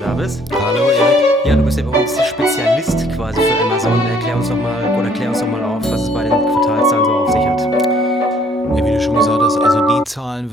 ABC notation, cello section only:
X:1
M:3/4
L:1/8
Q:1/4=126
K:Bm
V:1 name="Cello section" clef=bass
E,,2 z4 | D,,2 z4 | E,,2 z2 ^A,,2 | B,,2 G, A, B, A, |
B,,2 z4 | D,,2 z4 | D,,2 z4 |]